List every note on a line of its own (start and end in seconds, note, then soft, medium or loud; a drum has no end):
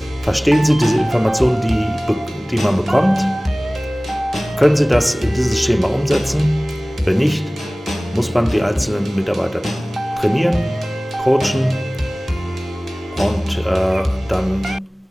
0.00 0.78 C2 medium
0.00 3.43 C4 medium
0.00 3.43 D#4 medium
0.00 3.43 G4 medium
0.00 3.43 A4 medium
0.23 ride soft
0.52 0.66 A5 medium
0.52 snare soft
0.52 ride medium
0.70 0.82 C6 medium
0.81 1.67 A1 medium
0.81 0.96 A5 medium
0.81 snare loud
0.81 ride medium
0.98 1.11 G5 medium
1.12 1.26 F5 medium
1.12 ride medium
1.28 1.41 G5 medium
1.40 1.70 F5 medium
1.40 kick medium
1.40 ride medium
1.69 2.55 F1 medium
1.69 2.28 F5 medium
1.69 kick medium
1.69 ride medium
1.98 ride medium
2.28 ride medium
2.57 3.43 G1 medium
2.57 snare loud
2.57 ride medium
2.86 3.45 G5 medium
2.86 ride medium
3.16 ride medium
3.45 4.32 C2 medium
3.45 6.96 D4 medium
3.45 6.96 E4 medium
3.45 6.96 G4 medium
3.45 6.96 A#4 medium
3.45 3.75 D#5 medium
3.45 kick loud
3.45 ride medium
3.75 4.04 C5 medium
3.75 ride soft
4.04 snare soft
4.04 ride medium
4.09 4.36 G5 medium
4.33 5.20 A#1 medium
4.33 4.64 D#5 medium
4.33 snare loud
4.33 ride medium
4.63 4.93 C5 medium
4.63 ride medium
4.92 5.22 A#4 medium
4.92 kick medium
4.92 ride medium
5.21 6.08 D2 medium
5.21 6.96 G4 medium
5.21 kick medium
5.21 ride medium
5.52 ride medium
5.82 ride medium
6.11 6.97 C2 medium
6.11 snare loud
6.11 ride medium
6.39 ride medium
6.69 ride medium
6.97 7.85 G2 medium
6.97 7.28 D#4 medium
6.97 7.29 F#4 medium
6.97 7.25 A#4 medium
6.97 7.29 B4 medium
6.97 kick medium
6.97 ride medium
7.26 8.73 D4 medium
7.26 8.74 F4 medium
7.26 8.74 A4 medium
7.26 8.73 A#4 medium
7.26 ride soft
7.56 snare soft
7.56 ride medium
7.86 8.74 F2 medium
7.86 snare medium
7.86 ride medium
8.15 ride soft
8.46 kick medium
8.46 snare soft
8.46 ride medium
8.74 9.62 C3 medium
8.74 10.50 D4 medium
8.74 10.51 E4 medium
8.74 10.50 G4 medium
8.74 10.51 A#4 medium
8.74 kick loud
8.74 ride medium
9.05 ride medium
9.34 ride medium
9.63 10.50 A#2 medium
9.63 snare loud
9.63 ride medium
9.94 10.52 G5 medium
9.94 ride medium
10.22 ride medium
10.51 11.38 A2 medium
10.51 14.01 C4 medium
10.51 14.02 D#4 medium
10.51 14.02 G4 medium
10.51 14.01 A4 medium
10.51 10.82 D#5 medium
10.51 kick medium
10.51 ride medium
10.81 11.12 C5 medium
10.81 ride medium
11.11 11.41 G5 medium
11.11 ride medium
11.40 12.27 G2 medium
11.40 11.70 D#5 medium
11.40 snare loud
11.40 ride medium
11.70 11.98 C5 medium
11.70 ride medium
11.98 12.28 C5 medium
11.98 kick medium
11.98 ride medium
12.28 13.15 F2 medium
12.28 14.01 F4 medium
12.28 kick loud
12.28 ride medium
12.57 ride medium
12.87 ride medium
13.16 14.03 D#2 medium
13.16 snare loud
13.16 ride medium
13.46 ride medium
13.75 ride medium
14.05 14.79 C2 medium
14.05 14.79 D4 medium
14.05 14.79 E4 medium
14.05 14.79 G4 medium
14.05 14.79 A#4 medium
14.05 kick loud
14.05 ride medium
14.33 ride soft
14.63 14.79 G5 medium
14.63 snare soft
14.63 ride medium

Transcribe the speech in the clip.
verstehen sie diese Informationen, die, die man bekommt. Können sie das in dieses Schema umsetzen? Wenn nicht, muss man die einzelnen Mitarbeiter trainieren, coachen und äh, dann